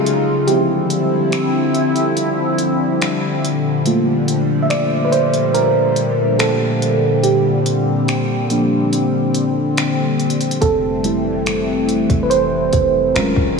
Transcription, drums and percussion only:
0.06 closed hi-hat
0.48 closed hi-hat
0.90 closed hi-hat
1.32 finger snap, closed hi-hat
1.75 closed hi-hat
1.96 closed hi-hat
2.17 closed hi-hat
2.58 closed hi-hat
3.02 finger snap, closed hi-hat
3.45 closed hi-hat
3.86 closed hi-hat
4.28 closed hi-hat
4.70 finger snap, closed hi-hat
5.12 closed hi-hat
5.34 closed hi-hat
5.55 closed hi-hat
5.96 closed hi-hat
6.39 finger snap, closed hi-hat
6.82 closed hi-hat
7.24 closed hi-hat
7.66 closed hi-hat
8.08 finger snap, closed hi-hat
8.50 closed hi-hat
8.93 closed hi-hat
9.34 closed hi-hat
9.77 finger snap, closed hi-hat
10.20 closed hi-hat
10.30 closed hi-hat
10.41 closed hi-hat
10.51 closed hi-hat
10.62 kick, closed hi-hat
11.04 closed hi-hat
11.46 finger snap, closed hi-hat
11.89 closed hi-hat
12.10 kick, closed hi-hat
12.31 closed hi-hat
12.73 kick, closed hi-hat
13.16 finger snap, closed hi-hat
13.36 kick

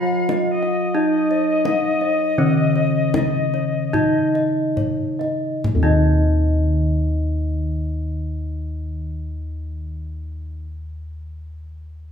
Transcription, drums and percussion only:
0.29 kendang high
0.63 kendang slap
1.31 kendang slap
1.65 kendang high
2.01 kendang slap
2.76 kendang slap
3.14 kendang high, kendang low
3.54 kendang slap
3.94 kendang low
4.35 kendang slap
4.77 kendang low
5.21 kendang slap
5.64 kendang low

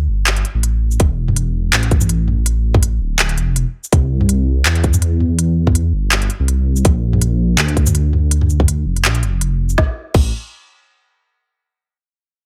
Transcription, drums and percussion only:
0.27 clap, closed hi-hat
0.36 closed hi-hat
0.45 closed hi-hat
0.63 closed hi-hat
0.91 shaker
1.00 kick, closed hi-hat
1.28 mid tom
1.36 closed hi-hat
1.73 clap, closed hi-hat
1.83 closed hi-hat
1.91 kick, closed hi-hat
2.01 mid tom, shaker
2.09 closed hi-hat
2.28 mid tom
2.46 closed hi-hat
2.74 kick, mid tom
2.83 closed hi-hat
3.19 clap, closed hi-hat
3.29 closed hi-hat
3.38 closed hi-hat
3.56 closed hi-hat
3.84 shaker
3.93 kick, closed hi-hat
4.21 mid tom
4.29 closed hi-hat
4.65 clap, closed hi-hat
4.75 closed hi-hat
4.84 kick, closed hi-hat
4.94 mid tom, shaker
5.02 closed hi-hat
5.20 mid tom
5.39 closed hi-hat
5.67 kick, mid tom
5.75 closed hi-hat
6.12 clap, closed hi-hat
6.22 closed hi-hat
6.30 closed hi-hat
6.48 closed hi-hat
6.76 shaker
6.85 kick, closed hi-hat
7.13 mid tom
7.21 closed hi-hat
7.58 clap, closed hi-hat
7.68 closed hi-hat
7.77 kick, closed hi-hat
7.87 mid tom, shaker
7.95 closed hi-hat
8.13 mid tom
8.31 closed hi-hat
8.41 mid tom
8.50 shaker
8.60 kick, mid tom
8.68 closed hi-hat
8.96 closed hi-hat
9.05 clap, closed hi-hat
9.15 closed hi-hat
9.23 closed hi-hat
9.41 closed hi-hat
9.70 shaker
9.78 kick, snare
10.14 kick, crash

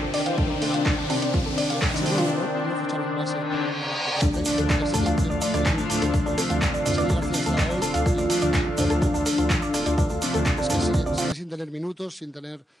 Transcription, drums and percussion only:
0.14 open hi-hat
0.26 closed hi-hat
0.38 kick, closed hi-hat
0.62 open hi-hat
0.74 closed hi-hat
0.86 kick, clap, closed hi-hat
1.10 mid tom, open hi-hat
1.22 closed hi-hat
1.34 kick, closed hi-hat
1.58 open hi-hat
1.70 closed hi-hat
1.82 kick, clap, open hi-hat
2.06 open hi-hat
2.18 closed hi-hat
4.22 kick, closed hi-hat, shaker
4.33 shaker
4.45 open hi-hat, shaker
4.58 closed hi-hat, shaker
4.70 kick, cross-stick, clap, closed hi-hat, shaker
4.94 mid tom, open hi-hat, shaker
5.06 closed hi-hat, shaker
5.18 kick, closed hi-hat, shaker
5.31 shaker
5.41 open hi-hat, shaker
5.54 cross-stick, closed hi-hat, shaker
5.66 kick, clap, closed hi-hat, shaker
5.78 shaker
5.90 open hi-hat, shaker
6.02 closed hi-hat, shaker
6.14 kick, closed hi-hat, shaker
6.27 shaker
6.38 cross-stick, open hi-hat, shaker
6.50 closed hi-hat, shaker
6.62 kick, clap, closed hi-hat, shaker
6.74 shaker
6.86 mid tom, open hi-hat, shaker
6.98 closed hi-hat, shaker
7.09 kick, closed hi-hat, shaker
7.22 cross-stick, shaker
7.34 open hi-hat, shaker
7.46 closed hi-hat, shaker
7.58 kick, clap, closed hi-hat, shaker
7.70 shaker
7.82 open hi-hat, shaker
7.94 closed hi-hat, shaker
8.06 kick, cross-stick, closed hi-hat, shaker
8.18 shaker
8.30 open hi-hat, shaker
8.41 closed hi-hat, shaker
8.54 kick, clap, closed hi-hat, shaker
8.78 mid tom, open hi-hat, shaker
8.90 cross-stick, closed hi-hat, shaker
9.02 kick, closed hi-hat, shaker
9.14 shaker
9.26 open hi-hat, shaker
9.38 closed hi-hat, shaker
9.50 kick, clap, closed hi-hat, shaker
9.62 shaker
9.74 cross-stick, open hi-hat, shaker
9.86 closed hi-hat, shaker
9.98 kick, closed hi-hat, shaker
10.09 shaker
10.22 open hi-hat, shaker
10.34 closed hi-hat, shaker
10.46 kick, clap, closed hi-hat, shaker
10.57 cross-stick, shaker
10.70 mid tom, open hi-hat, shaker
10.81 closed hi-hat, shaker
10.94 kick, closed hi-hat, shaker
11.06 shaker
11.18 open hi-hat, shaker

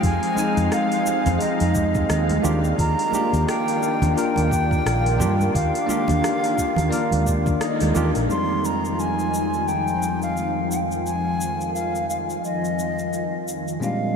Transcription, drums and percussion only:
0.03 kick, open hi-hat, shaker
0.23 open hi-hat
0.37 high conga, shaker
0.57 open hi-hat, muted conga, shaker
0.72 cross-stick, open hi-hat, shaker
0.92 open hi-hat, shaker
1.07 muted conga, shaker
1.26 open hi-hat, low conga, shaker
1.41 open hi-hat, shaker
1.60 open hi-hat, high conga, shaker
1.75 kick, high conga, shaker
1.95 kick, muted conga, shaker
2.10 cross-stick, open hi-hat, shaker
2.29 open hi-hat, high conga
2.45 low conga, shaker
2.65 shaker
2.79 kick, open hi-hat, shaker
2.99 open hi-hat
3.13 high conga, shaker
3.34 open hi-hat, shaker
3.49 cross-stick, open hi-hat, shaker
3.68 open hi-hat, shaker
3.83 shaker
4.02 open hi-hat, low conga, shaker
4.18 open hi-hat, shaker
4.36 open hi-hat, muted conga, shaker
4.51 kick, shaker
4.71 kick, shaker
4.87 cross-stick, open hi-hat, shaker
5.06 open hi-hat
5.20 low conga, shaker
5.40 muted conga, high conga, shaker
5.55 kick, open hi-hat, shaker
5.75 open hi-hat, shaker
5.89 high conga, shaker
6.08 open hi-hat, muted conga, low conga, shaker
6.24 cross-stick, open hi-hat, shaker
6.44 open hi-hat, shaker
6.57 kick, muted conga, shaker
6.76 open hi-hat, low conga, shaker
6.92 open hi-hat, shaker
7.11 open hi-hat, high conga, shaker
7.26 kick, high conga, shaker
7.46 kick, muted conga, shaker
7.61 cross-stick, open hi-hat, shaker
7.80 open hi-hat, high conga, shaker
7.95 low conga, shaker
8.15 open hi-hat, shaker
8.31 shaker
8.65 shaker
8.85 shaker
9.00 shaker
9.19 shaker
9.34 shaker
9.54 shaker
9.68 shaker
9.88 shaker
10.03 shaker
10.22 shaker
10.37 shaker
10.72 shaker
10.92 shaker
11.07 shaker
11.41 shaker
11.61 shaker
11.76 shaker
11.96 shaker
12.10 shaker
12.30 shaker
12.45 shaker
12.65 shaker
12.79 shaker
12.99 shaker
13.13 shaker
13.48 shaker
13.68 shaker
13.83 shaker

